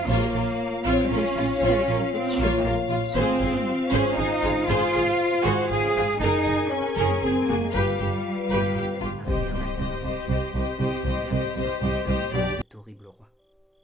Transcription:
0.08 A#1 A#3 F4 C#5 F5
0.34 A#1 F4 A#4
0.86 A#1 C4 F4 C#5
1.10 A#1 C#4 F4 A#4
1.36 A#1 F4
1.61 A#1 C#4 F4 C#5
1.87 A#1 F4 A#4
2.13 C4
2.38 A#1 A#3 F4 C#5
2.64 A#1 F4 A#4
2.90 A#1 F4
3.15 G#1 C4 F4 G#4 C5 F5
3.41 G#1 G#4
3.91 G#1 C#4 G#4 C5
4.16 G#1 D#4 G#4
4.42 G#1 F4 G#4
4.67 G#1 F4 G#4 C5
4.94 G#1 G#4
5.44 G#1 F#4 G#4 C5
5.69 G#1 G#4
5.96 G#1 F4 G#4
6.20 F#1 D#4 G#4 A#4 G#5
6.46 F#1 G#4
6.72 C#4
6.97 F#1 G#4 A#4
7.23 F#1 C4 G#4
7.49 F#1 A#3 F#4 G#4
7.63 G#3
7.72 G1 G3 F4 B4 F5
7.76 G4
7.99 G1 G4
8.50 G1 G4 B4
8.76 G1 G4
9.00 G1 F4
9.04 G4
9.26 C2 C4 G4 C5 D#5, impact
9.52 C2 G4 C5 D#5
9.78 C2 G4 C5 D#5
10.03 C2 G4 C5 D#5
10.28 C2 G4 C5 D#5
10.54 C2 G4 C5 D#5
10.79 C2 C4 G4 C5 D#5
11.04 C2 G4 C5 D#5
11.31 C2 G4 C5 D#5
11.57 C2 G4 C5 D#5
11.81 C2 G4 C5 D#5
12.07 C2 G4 C5 D#5
12.33 B1 G2 B2 D4 G4 D5
12.41 G2
12.49 G2
12.58 G4

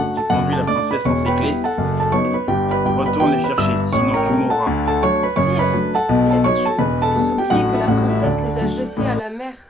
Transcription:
Already playing: A3 D4 F#4 F#5
0.17 A4 A5
0.30 F#1 F#2 F#4 F#5
0.53 A4 A5
0.67 A3 D4 D5 D6
0.91 B4 B5
1.05 E1 E2 C#5 C#6
1.26 B4 G5 B5
1.41 G3 B3 E4
1.64 A4 F#5 A5
1.77 F#1 F#2
2.00 A4 A5
2.12 F#3 B3 D#4 C#5 C#6
2.34 B4 B5
2.48 G1 G2 G4 G5
2.71 B4 B5
2.85 G1 G2 G4 G5
3.06 B4 B5
3.20 E3 B3 E4 G4 G5
3.44 B4 B5
3.58 G1 G2 E5 E6
3.93 A1 A2 C#5 C#6
4.14 A#4 G5 A#5
4.29 G3 A3 C#4
4.50 A4 F#5 A5
4.67 D2 D3
4.88 A4 A5
5.03 F#3 A3 D4 C#5 C#6
5.23 B4 B5
5.36 F#1 F#2 C#5 C#6
5.59 B4 B5
5.73 F#3 A3 D4
5.95 A4 F#5 A5
6.09 B1 B2
6.31 A4 A5
6.44 F#3 B3 D#4 C#5 C#6
6.66 A4 A5
6.78 E1 E2 B4 B5
7.02 A4 A5
7.16 G3 B3 D4
7.38 G4 G5
7.50 A1 A2 F#3 A3 D4 F#4 F#5
7.73 E4 E5
7.87 A1 A2 G3 A3 C#4 F#4 F#5
8.09 E4 E5
8.23 D2 D3 D4 A4 D5
8.61 F#3 A3 D4
8.97 A1 A2

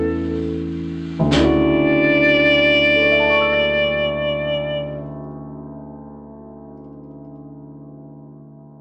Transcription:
Already playing: E2 D3 A3 B3 C#4 D4 E4 F#4 A4
1.19 D2
1.25 D3
1.31 D2 C#3 D5, snare
1.37 E4
1.44 F#4
2.96 A4
3.02 C#5
3.11 E5
3.20 A5
3.30 C#6
3.41 E6
3.53 A6

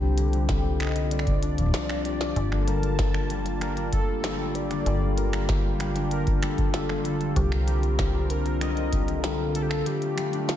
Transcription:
Already playing: C2 D3 G3 C4 D4 F4 G4
0.18 D3, closed hi-hat
0.33 D3, closed hi-hat
0.49 G3, kick, snare, closed hi-hat
0.80 D#5, finger snap, closed hi-hat
0.82 finger snap
0.85 finger snap
0.87 finger snap
0.89 finger snap
0.91 finger snap
0.94 finger snap, closed hi-hat
1.11 G3 D5, closed hi-hat
1.19 finger snap
1.27 kick, closed hi-hat
1.43 D4, closed hi-hat
1.58 F3, kick, closed hi-hat
1.61 kick
1.63 kick
1.66 kick
1.69 kick
1.71 kick, snare, closed hi-hat
1.89 finger snap
2.05 G4 D5, closed hi-hat
2.21 snare, closed hi-hat
2.36 G1 D3 G3 A#3 G4 A5, kick, closed hi-hat
2.52 D3, finger snap
2.68 G3 A#4, closed hi-hat
2.83 closed hi-hat
2.99 kick, snare, closed hi-hat
3.14 finger snap
3.30 G3, closed hi-hat
3.46 closed hi-hat
3.61 G3 A#4, finger snap, closed hi-hat
3.77 D4, closed hi-hat
3.93 A4, kick, closed hi-hat
4.24 G3, finger snap, snare, closed hi-hat
4.55 G4 D5, closed hi-hat
4.71 D3, finger snap, closed hi-hat
4.86 G1 G3 G4, closed hi-hat
5.18 A#4, closed hi-hat
5.33 finger snap, closed hi-hat
5.49 G3, kick, snare, closed hi-hat
5.80 G3, finger snap, closed hi-hat
5.96 D4, closed hi-hat
6.11 A#4, closed hi-hat
6.27 kick, closed hi-hat
6.43 G3 A4, finger snap, closed hi-hat
6.58 kick, closed hi-hat
6.74 G4, snare, closed hi-hat
6.89 D3, finger snap
7.05 G3 A4, closed hi-hat
7.21 closed hi-hat
7.36 C2 C4 G4 A#4, kick, closed hi-hat
7.52 finger snap
7.68 G3 G4, closed hi-hat
7.83 closed hi-hat
7.99 G3, finger snap, kick, snare, closed hi-hat
8.14 D4
8.30 A#4, closed hi-hat
8.46 closed hi-hat
8.61 G3 D#5, finger snap, closed hi-hat
8.77 closed hi-hat
8.93 G4, kick, closed hi-hat
9.08 D3, closed hi-hat
9.24 G3, snare, closed hi-hat
9.55 A4, closed hi-hat
9.62 G4
9.69 A4, finger snap, closed hi-hat
9.86 G3 A3 G4, closed hi-hat
10.02 closed hi-hat
10.18 G3, finger snap, closed hi-hat
10.33 D4, closed hi-hat
10.49 F4, snare, closed hi-hat

